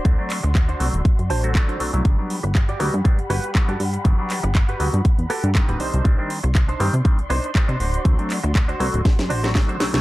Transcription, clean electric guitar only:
0.00 0.30 D4 medium
0.00 0.30 F#4 medium
0.00 0.30 C5 medium
0.43 muted clean electric guitar stroke loud
0.55 muted clean electric guitar stroke soft
0.68 0.87 D4 medium
0.68 0.87 F#4 medium
0.68 0.87 C5 medium
1.05 muted clean electric guitar stroke soft
1.30 1.49 D4 medium
1.30 1.49 F#4 medium
1.30 1.50 C5 loud
1.30 1.53 A5 medium
1.55 2.02 D5 medium
1.68 1.80 D4 medium
1.68 1.80 F#4 medium
1.68 1.80 C5 medium
1.94 muted clean electric guitar stroke soft
2.43 muted clean electric guitar stroke loud
2.55 muted clean electric guitar stroke soft
2.69 2.87 F#4 medium
2.69 2.87 G4 medium
2.69 2.87 D5 medium
3.05 muted clean electric guitar stroke soft
3.30 3.49 F#4 loud
3.30 3.49 G4 medium
3.30 3.50 B4 loud
3.68 3.80 F#4 medium
3.68 3.80 G4 medium
3.68 3.80 A4 loud
3.94 muted clean electric guitar stroke soft
4.43 muted clean electric guitar stroke loud
4.69 4.87 F#4 medium
4.69 4.87 G4 medium
4.69 4.87 B4 medium
5.05 muted clean electric guitar stroke soft
5.30 5.49 F#4 loud
5.30 5.49 G4 medium
5.30 5.50 A4 loud
5.69 5.80 F#4 medium
5.69 5.80 G4 medium
5.69 5.80 B4 medium
5.80 6.30 D4 medium
5.80 6.30 D#4 medium
5.80 6.30 C5 loud
6.44 muted clean electric guitar stroke loud
6.55 muted clean electric guitar stroke soft
6.68 6.87 D4 medium
6.68 6.87 D#4 medium
6.68 6.87 C5 medium
7.05 muted clean electric guitar stroke soft
7.30 7.49 D4 loud
7.30 7.49 D#4 medium
7.30 7.50 C5 loud
7.68 7.79 D4 medium
7.68 7.80 D#4 medium
7.68 7.79 C5 medium
7.80 8.30 D4 medium
7.80 8.30 F#4 medium
7.80 8.30 C5 loud
8.44 muted clean electric guitar stroke loud
8.55 muted clean electric guitar stroke soft
8.68 8.87 D4 medium
8.68 8.87 F#4 medium
8.68 8.87 C5 medium
9.05 muted clean electric guitar stroke soft
9.30 9.49 D4 loud
9.30 9.49 F#4 medium
9.30 9.50 C5 loud
9.68 9.80 D4 medium
9.68 9.80 F#4 medium
9.68 9.80 C5 medium
9.93 muted clean electric guitar stroke soft

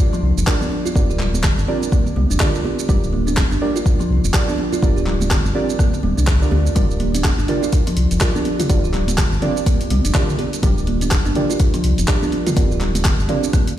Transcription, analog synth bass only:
0.23 0.32 C2 medium
0.37 0.44 F1 medium
0.95 1.05 G1 loud
1.10 1.51 D1 loud
1.58 1.65 G1 loud
2.16 2.26 C2 medium
2.31 2.37 F1 medium
2.89 2.99 G1 loud
3.03 3.44 D1 loud
3.52 3.58 G1 loud
4.10 4.20 C2 medium
4.24 4.31 F1 medium
4.82 4.92 G1 loud
4.97 5.38 D1 loud
5.45 5.52 G1 loud
6.03 6.13 D1 loud
6.18 6.47 C2 medium
6.52 6.70 D2 loud
6.76 6.86 G1 loud
6.90 7.31 D1 loud
7.38 7.45 G1 loud
7.97 8.06 C2 medium
8.11 8.18 F1 medium
8.70 8.79 G1 loud
8.84 9.25 D1 loud
9.32 9.39 G1 loud
9.90 10.00 C2 medium
10.05 10.11 F1 medium
10.63 10.73 G1 loud
10.77 11.18 D1 loud
11.26 11.32 G1 loud
11.84 11.94 C2 medium
11.98 12.05 F1 medium
12.57 12.66 G1 loud
12.71 13.12 D1 loud
13.19 13.26 G1 loud

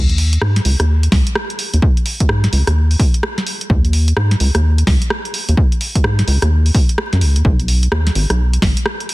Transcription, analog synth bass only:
0.00 0.38 D#2 medium
0.42 0.60 G#2 medium
0.65 0.76 C#2 loud
0.80 1.08 D#2 medium
1.12 1.23 C#2 medium
1.74 1.80 D#2 medium
2.29 2.48 G#2 medium
2.53 2.63 C#2 medium
2.67 2.96 D#2 medium
3.70 4.13 D#2 loud
4.17 4.35 G#2 medium
4.40 4.51 C#2 medium
4.55 4.83 D#2 medium
4.87 4.98 C#2 medium
5.49 5.55 D#2 medium
6.04 6.23 G#2 medium
6.28 6.38 C#2 medium
6.42 6.71 D#2 medium
7.13 7.23 F#2 medium
7.22 7.38 C#2 medium
7.36 7.42 D#2 medium
7.45 7.88 B1 medium
7.92 8.10 D#2 medium
8.15 8.26 G#1 medium
8.30 8.58 B1 medium
8.62 8.73 G#1 medium

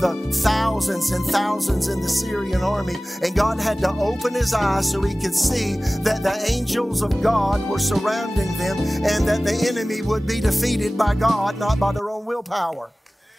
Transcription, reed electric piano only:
0.00 0.02 G3 medium
0.00 0.29 G3 medium
0.00 0.03 C4 medium
0.00 0.30 C4 medium
0.00 0.03 D4 medium
0.00 0.30 D4 medium
0.00 0.04 F4 medium
0.00 0.30 F4 medium
0.00 0.05 A4 medium
0.05 0.30 A4 medium
0.44 0.98 G3 medium
0.44 0.98 C4 medium
0.44 0.98 D4 medium
0.44 0.98 E4 medium
0.44 0.99 C5 medium
1.26 1.67 G3 medium
1.26 1.68 C4 medium
1.26 1.70 D4 medium
1.26 1.69 E4 medium
1.26 1.70 C5 medium
1.68 3.02 G3 medium
1.68 3.03 C4 medium
1.68 3.03 E4 medium
1.68 3.03 F4 medium
1.68 3.04 A4 medium
3.35 4.36 F3 medium
3.35 4.36 C4 medium
3.35 4.36 D4 medium
3.35 4.37 E4 medium
3.35 4.37 A4 medium
4.60 5.44 F3 medium
4.60 5.42 C4 medium
4.60 5.43 D4 medium
4.60 5.45 E4 medium
4.60 5.45 G4 medium
5.43 6.44 G3 medium
5.43 6.44 C4 medium
5.43 6.45 D4 medium
5.43 6.45 F4 medium
5.43 6.45 A4 medium
6.69 6.96 G3 medium
6.69 6.96 C4 medium
6.69 6.97 D4 medium
6.69 6.97 F4 medium
6.69 6.97 A4 medium
7.11 8.17 G3 medium
7.11 8.18 C4 medium
7.11 8.18 D4 medium
7.11 8.18 E4 medium
7.11 8.19 B4 loud
8.77 9.11 F3 medium
8.77 9.11 C4 medium
8.77 9.12 D4 medium
8.77 9.12 E4 medium
8.77 9.12 A4 loud
9.18 9.99 C4 medium
9.18 9.99 D4 medium
9.18 9.99 F4 medium
9.18 10.00 A4 medium
10.43 11.50 G3 medium
10.43 11.50 B3 medium
10.43 11.51 D4 medium
10.43 11.51 E4 medium
10.43 11.51 A4 medium

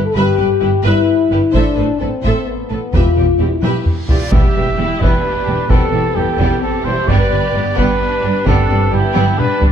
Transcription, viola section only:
0.16 0.37 B4 medium
0.38 0.46 B4 soft
0.60 0.68 B4 soft
0.84 1.06 B4 medium
1.30 1.38 B4 soft
1.54 1.76 A4 medium
1.78 1.86 A4 soft
2.02 2.10 A4 soft
2.25 2.46 A4 medium
2.72 2.80 A4 soft
2.94 3.15 G4 soft
3.17 3.25 G4 soft
3.41 3.49 G4 soft
3.62 3.84 G4 medium
4.10 4.18 G4 soft
4.33 4.75 G4 medium
4.79 5.25 E4 medium
5.25 5.70 G4 soft
5.71 6.61 A4 medium
6.62 7.08 G4 medium
7.09 7.55 B4 medium
7.55 8.01 B3 medium
8.01 8.46 D4 medium
8.47 8.93 D4 medium
8.92 9.38 E4 medium
9.39 9.71 D4 medium

